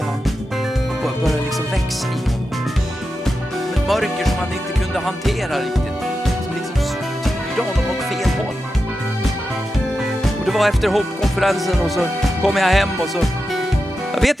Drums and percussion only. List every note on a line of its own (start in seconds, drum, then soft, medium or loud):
0.00 open hi-hat medium
0.14 closed hi-hat soft
0.25 kick loud
0.25 snare loud
0.25 high conga medium
0.38 closed hi-hat soft
0.38 high conga medium
0.50 open hi-hat medium
0.64 closed hi-hat medium
0.76 kick loud
0.76 closed hi-hat medium
0.76 muted conga soft
0.90 closed hi-hat soft
1.00 open hi-hat medium
1.00 muted conga soft
1.15 closed hi-hat soft
1.26 kick loud
1.26 snare loud
1.26 high conga medium
1.41 closed hi-hat soft
1.51 open hi-hat medium
1.66 snare soft
1.66 closed hi-hat soft
1.76 kick loud
1.76 snare medium
2.02 snare medium
2.16 snare medium
2.26 kick loud
2.26 snare medium
2.26 high conga medium
2.41 high conga medium
2.52 snare medium
2.67 snare medium
2.76 kick loud
2.76 crash loud
2.76 muted conga medium
3.01 open hi-hat medium
3.01 muted conga medium
3.26 kick loud
3.26 snare loud
3.26 clap loud
3.26 closed hi-hat medium
3.26 high conga medium
3.51 clap medium
3.51 open hi-hat medium
3.67 snare soft
3.76 kick loud
3.76 closed hi-hat medium
4.01 open hi-hat medium
4.01 muted conga soft
4.26 kick loud
4.26 snare loud
4.26 clap loud
4.26 closed hi-hat medium
4.26 high conga medium
4.41 high conga medium
4.51 open hi-hat medium
4.76 kick loud
4.76 closed hi-hat medium
4.76 muted conga medium
5.00 open hi-hat medium
5.00 muted conga medium
5.25 kick loud
5.25 snare loud
5.25 clap loud
5.25 closed hi-hat medium
5.25 high conga medium
5.51 open hi-hat medium
5.76 kick loud
5.76 closed hi-hat medium
5.76 low conga medium
6.00 open hi-hat medium
6.00 muted conga soft
6.25 kick loud
6.25 snare loud
6.25 clap loud
6.25 closed hi-hat medium
6.25 high conga medium
6.39 high conga medium
6.51 open hi-hat medium
6.75 kick loud
6.75 closed hi-hat medium
6.75 muted conga medium
7.01 open hi-hat medium
7.01 muted conga medium
7.25 kick loud
7.25 snare loud
7.25 clap loud
7.25 closed hi-hat medium
7.25 high conga medium
7.51 clap medium
7.51 open hi-hat medium
7.66 snare soft
7.76 kick loud
7.76 closed hi-hat medium
8.00 open hi-hat medium
8.25 kick loud
8.25 snare loud
8.25 clap loud
8.25 closed hi-hat medium
8.25 high conga medium
8.39 high conga medium
8.50 open hi-hat medium
8.75 kick loud
8.75 closed hi-hat medium
8.75 muted conga medium
8.99 open hi-hat medium
8.99 muted conga soft
9.24 kick loud
9.24 snare loud
9.24 clap loud
9.24 closed hi-hat medium
9.24 high conga medium
9.50 open hi-hat medium
9.65 snare soft
9.74 kick loud
9.74 closed hi-hat medium
9.74 low conga medium
9.99 open hi-hat medium
9.99 muted conga soft
10.24 kick loud
10.24 snare loud
10.24 clap loud
10.24 closed hi-hat medium
10.24 high conga medium
10.38 high conga medium
10.49 open hi-hat medium
10.49 high conga medium
10.74 kick loud
10.74 closed hi-hat medium
10.74 muted conga medium
10.98 open hi-hat medium
10.98 muted conga soft
11.23 kick loud
11.23 snare loud
11.23 clap loud
11.23 closed hi-hat medium
11.23 high conga medium
11.48 clap medium
11.48 open hi-hat medium
11.63 snare soft
11.73 kick loud
11.73 closed hi-hat medium
11.98 open hi-hat medium
11.98 muted conga soft
12.23 kick loud
12.23 snare loud
12.23 clap loud
12.23 closed hi-hat medium
12.23 high conga medium
12.37 high conga medium
12.48 open hi-hat medium
12.73 kick loud
12.73 closed hi-hat medium
12.73 muted conga medium
12.97 open hi-hat medium
12.97 muted conga soft
13.22 kick loud
13.22 snare loud
13.22 clap loud
13.22 closed hi-hat medium
13.22 high conga medium
13.48 open hi-hat medium
13.62 snare soft
13.72 kick loud
13.72 closed hi-hat medium
13.72 low conga medium
13.97 open hi-hat medium
13.97 muted conga soft
14.22 kick loud
14.22 clap loud
14.22 closed hi-hat medium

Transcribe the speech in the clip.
han och började liksom växa i honom. Som ett mörker som han inte kunde hantera riktigt. Som liksom styrde honom åt fel håll. Och det var efter hoppkonferensen och så kom jag hem och så, jag vet